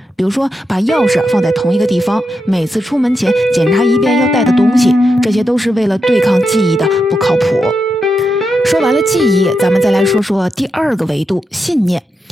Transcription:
0.89 B4
2.42 A4
3.27 B4
3.67 G4
4.06 D4
4.46 B3
6.03 B4
6.43 A4
6.83 G4
7.22 B4
7.63 A4
8.03 G4
8.41 B4
8.80 A4
9.20 G4
9.60 B4
9.99 G4

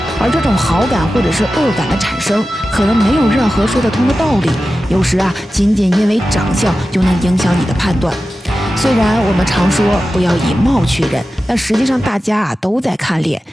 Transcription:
Already playing: E1 E2 B2 E3 E5
0.08 snare, open hi-hat, tambourine
0.16 D2 D3 A3 D4, kick
0.28 tambourine
0.44 A1 A2 E3, kick, open hi-hat, tambourine
0.53 E1 E2 B2, tambourine
0.60 A1 A2
0.64 E3, tambourine
0.71 A#1 A#2 F3, kick
0.78 E1 E2, snare, open hi-hat
0.83 B2 E3, tambourine
0.99 G1 G2 D3 G3, kick, tambourine
1.16 E1 E2 B2 E5, kick, open hi-hat, tambourine
1.20 E3
1.27 tambourine
1.34 B1 B2 F#3 B3, tambourine
1.53 B4, snare, open hi-hat, tambourine
1.72 tambourine
1.89 E5, muted distorted electric guitar stroke, kick, open hi-hat, tambourine
2.10 tambourine
2.18 snare
2.26 snare, open hi-hat, tambourine
2.46 tambourine
2.63 muted picked electric bass stroke, muted distorted electric guitar stroke, kick, open hi-hat, tambourine
2.72 E1 E2 B2 E3, kick, tambourine
2.82 tambourine
3.00 snare, open hi-hat, tambourine
3.10 D2 D3 A3 D4, kick, tambourine
3.21 tambourine
3.36 A1 A2 E3, snare, tambourine
3.47 E1 E2 B2, tambourine
3.56 A1 A2 E3, kick, tambourine
3.66 A#1 A#2 F3
3.74 E1 E2 B2 E3, snare, tambourine
3.86 tambourine
3.92 G1 G2 D3 G3, snare, tambourine
4.04 tambourine
4.09 E1 E2 B2, kick, crash
4.20 E1 E2 B2
4.47 E1 E2 B2, snare, open hi-hat
4.55 D2 D3 A3
4.65 E1 E2 B2
4.83 muted distorted electric guitar stroke, muted picked electric bass stroke, kick, open hi-hat
4.92 E1 E2 B2
5.02 kick
5.19 snare, open hi-hat
5.48 snare
5.56 kick, open hi-hat
5.92 snare, open hi-hat
6.19 G1 G2 D3 G3
6.29 kick, open hi-hat
6.47 muted distorted electric guitar stroke, kick
6.56 B1 B2 F#3
6.66 E1 E2 B2, snare, open hi-hat
7.02 E1 E2 B2, kick, open hi-hat, tambourine
7.10 E1 E2 B2
7.37 E1 E2 B2, snare, open hi-hat, tambourine
7.46 D2 D3
7.50 A3
7.55 E1 E2 B2, tambourine
7.75 muted picked electric bass stroke, muted distorted electric guitar stroke, kick, open hi-hat, tambourine
7.82 E1 E2 B2
7.94 kick
8.11 snare, open hi-hat, tambourine
8.30 tambourine
8.48 G1 G2 D3 G3, kick, open hi-hat, tambourine
8.64 A1 A2, tambourine
8.68 E3 A3
8.85 snare, open hi-hat, tambourine
9.02 B1 B2 F#3 B3, kick, tambourine
9.20 E1 E2 B2, open hi-hat, tambourine
9.30 D2 D3 A3
9.38 E1 E2 B2, kick, tambourine
9.46 B1 B2 F#3
9.55 D2 D3 A3 D4, snare, open hi-hat, tambourine
9.74 B1 B2 F#3 B3, snare, tambourine
9.93 E1 E2 B2, kick, crash
10.01 E1 E2 B2
10.29 E1 E2 B2, snare, open hi-hat
10.37 D2 D3 A3
10.46 E1 E2 B2
10.65 muted picked electric bass stroke, muted distorted electric guitar stroke, kick, open hi-hat
10.73 E1 E2
10.77 B2
10.84 kick
11.02 snare, open hi-hat
11.38 kick, open hi-hat
11.74 snare, open hi-hat
11.99 G1 G2
12.03 D3 G3

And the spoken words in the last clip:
而这种好感或者是恶感的产生，可能没有任何说得通的道理。有时啊，仅仅因为长相就能影响你的判断。lot. 虽然我们常说不要以貌取人，但实际上大家啊都在看脸。